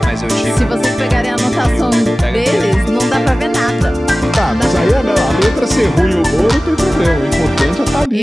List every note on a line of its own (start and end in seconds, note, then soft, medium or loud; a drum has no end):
0.00 0.25 A1 medium
0.00 0.07 E4 medium
0.00 1.63 A4 medium
0.00 1.61 E5 medium
0.00 1.61 G5 medium
0.00 3.77 D6 medium
0.00 kick loud
0.00 cabasa soft
0.30 0.41 A2 medium
0.30 0.37 G3 medium
0.30 0.67 A3 medium
0.30 0.67 D4 medium
0.30 0.68 E4 medium
0.30 0.68 G4 medium
0.30 0.68 D5 medium
0.30 open hi-hat loud
0.30 cabasa loud
0.43 0.55 A2 medium
0.43 cabasa soft
0.57 0.68 A1 medium
0.57 0.64 A3 medium
0.57 kick loud
0.57 cabasa medium
0.70 1.08 A3 medium
0.70 1.08 D4 medium
0.70 1.08 E4 medium
0.70 1.08 G4 medium
0.70 1.08 D5 medium
0.83 0.95 A2 medium
0.83 0.88 A4 medium
0.83 open hi-hat loud
0.83 cabasa medium
0.98 1.09 A2 medium
0.98 cabasa soft
1.10 1.22 A1 medium
1.10 1.62 A3 medium
1.10 1.62 D4 medium
1.10 1.15 E4 medium
1.10 1.62 E4 medium
1.10 1.62 G4 medium
1.10 1.62 D5 medium
1.10 kick loud
1.10 cabasa soft
1.24 cabasa soft
1.38 1.49 A2 medium
1.38 1.45 G3 medium
1.38 open hi-hat loud
1.38 cabasa medium
1.52 1.63 A2 medium
1.52 cabasa soft
1.64 1.87 A#1 loud
1.64 2.02 A#3 medium
1.64 1.72 A#3 medium
1.64 2.02 D4 medium
1.64 2.03 F4 medium
1.64 2.03 A4 medium
1.64 2.03 D5 loud
1.64 5.94 F5 medium
1.64 3.79 A5 medium
1.64 kick loud
1.64 cabasa medium
1.79 cabasa soft
1.92 2.03 A#2 medium
1.92 1.96 E4 medium
1.92 open hi-hat loud
1.92 cabasa medium
2.05 2.17 A#2 medium
2.05 2.13 A#3 medium
2.05 2.13 D4 medium
2.05 2.13 F4 medium
2.05 2.13 A4 medium
2.05 2.13 D5 medium
2.05 cabasa soft
2.19 2.41 A#1 medium
2.19 2.23 F4 medium
2.19 kick loud
2.19 cabasa soft
2.46 2.57 A#2 medium
2.46 2.84 F3 medium
2.46 2.53 A3 medium
2.46 2.84 D4 medium
2.46 2.84 A4 medium
2.46 2.84 D5 medium
2.46 open hi-hat loud
2.46 cabasa medium
2.60 2.71 A#2 medium
2.60 cabasa soft
2.72 2.84 A#1 medium
2.72 2.80 A#3 medium
2.72 kick loud
2.72 cabasa soft
2.87 3.11 A#3 medium
2.87 3.11 D4 medium
2.87 3.11 F4 medium
2.87 3.11 A4 medium
2.87 3.11 D5 medium
2.87 cabasa soft
3.00 3.12 A#2 medium
3.00 3.07 A#3 medium
3.00 open hi-hat loud
3.00 cabasa medium
3.13 3.25 A#2 medium
3.13 3.38 A#3 medium
3.13 3.38 D4 medium
3.13 3.38 F4 medium
3.13 3.38 A4 medium
3.13 3.38 F5 medium
3.13 cabasa soft
3.27 3.39 A#1 medium
3.27 3.34 A#3 medium
3.27 kick loud
3.27 cabasa medium
3.40 3.78 A#3 medium
3.40 3.78 D4 medium
3.40 3.78 F4 medium
3.40 3.78 A4 medium
3.40 3.78 F5 medium
3.40 cabasa soft
3.54 3.66 A#2 medium
3.54 3.61 F4 medium
3.54 open hi-hat loud
3.54 cabasa medium
3.68 3.79 A#2 medium
3.68 cabasa soft
3.81 4.04 D2 medium
3.81 4.19 C4 medium
3.81 3.88 D4 medium
3.81 4.19 D4 medium
3.81 4.19 F4 medium
3.81 4.19 A4 medium
3.81 5.95 C5 medium
3.81 4.19 D5 loud
3.81 5.95 A5 medium
3.81 8.06 D6 medium
3.81 kick loud
3.81 cabasa soft
3.95 cabasa soft
4.08 4.20 A1 medium
4.08 4.12 G4 medium
4.08 open hi-hat loud
4.08 cabasa medium
4.22 4.33 A1 medium
4.22 4.29 C4 medium
4.22 4.29 D4 medium
4.22 4.29 F4 medium
4.22 4.29 A4 medium
4.22 4.30 D5 medium
4.22 cabasa soft
4.35 4.58 D2 loud
4.35 4.39 A4 medium
4.35 kick loud
4.35 clap loud
4.35 cabasa soft
4.62 4.74 A1 medium
4.62 5.00 C4 medium
4.62 4.69 C4 medium
4.62 5.00 D4 medium
4.62 5.00 F4 medium
4.62 5.00 A4 medium
4.62 5.00 D5 medium
4.62 open hi-hat medium
4.62 cabasa medium
4.75 4.87 A1 medium
4.75 cabasa soft
4.89 5.01 D2 medium
4.89 4.96 D4 medium
4.89 kick loud
4.89 cabasa medium
5.03 5.40 C4 medium
5.03 5.40 D4 medium
5.03 5.40 F4 medium
5.03 5.41 A4 medium
5.03 5.41 D5 medium
5.16 5.28 A1 medium
5.16 5.20 D5 medium
5.16 open hi-hat loud
5.16 cabasa medium
5.30 5.41 A1 medium
5.30 cabasa soft
5.43 5.55 D2 loud
5.43 5.94 C4 medium
5.43 5.94 D4 medium
5.43 5.94 F4 medium
5.43 5.47 A4 medium
5.43 5.95 A4 medium
5.43 5.95 D5 medium
5.43 kick loud
5.43 clap loud
5.43 cabasa soft
5.57 cabasa soft
5.70 5.82 A1 medium
5.70 5.77 C4 medium
5.70 open hi-hat loud
5.70 cabasa medium
5.83 5.95 A1 medium
5.83 cabasa soft
5.97 6.20 E2 loud
5.97 6.35 A#3 medium
5.97 8.06 A#3 medium
5.97 6.35 D4 medium
5.97 6.04 E4 medium
5.97 6.35 E4 medium
5.97 6.35 G4 medium
5.97 6.35 D5 loud
5.97 8.06 E5 medium
5.97 8.06 G5 medium
5.97 kick loud
5.97 cabasa soft
6.11 cabasa soft
6.24 6.36 E1 medium
6.24 6.28 A4 medium
6.24 open hi-hat loud
6.24 cabasa medium
6.38 6.49 E1 medium
6.38 6.45 A#3 medium
6.38 6.45 D4 medium
6.38 6.45 E4 medium
6.38 6.46 G4 medium
6.38 6.46 D5 medium
6.38 cabasa soft
6.50 6.74 E2 loud
6.50 6.55 A#4 medium
6.50 kick loud
6.50 clap loud
6.50 cabasa medium
6.78 6.90 E1 medium
6.78 7.16 A#3 medium
6.78 6.85 D4 medium
6.78 7.16 D4 medium
6.78 7.16 E4 medium
6.78 7.16 G4 medium
6.78 7.16 D5 medium
6.78 open hi-hat medium
6.78 cabasa medium
6.92 7.03 E1 medium
6.92 cabasa soft
7.05 7.17 E2 medium
7.05 7.12 E4 medium
7.05 kick loud
7.05 cabasa soft
7.19 7.56 A#3 medium
7.19 7.56 D4 medium
7.19 7.57 E4 medium
7.19 7.57 G4 medium
7.19 7.57 D5 medium
7.32 7.44 E1 medium
7.32 7.37 E5 medium
7.32 open hi-hat loud
7.32 cabasa medium
7.46 7.57 E1 medium
7.46 cabasa soft
7.58 7.71 E2 loud
7.58 8.06 A#3 medium
7.58 8.06 D4 medium
7.58 8.06 E4 medium
7.58 8.06 G4 medium
7.58 7.64 A#4 medium
7.58 8.06 D5 medium
7.58 kick loud
7.58 clap loud
7.58 cabasa soft
7.73 cabasa soft
7.86 7.98 E1 medium
7.86 7.93 D4 medium
7.86 open hi-hat medium
7.86 cabasa medium
8.00 8.06 E1 medium
8.00 cabasa soft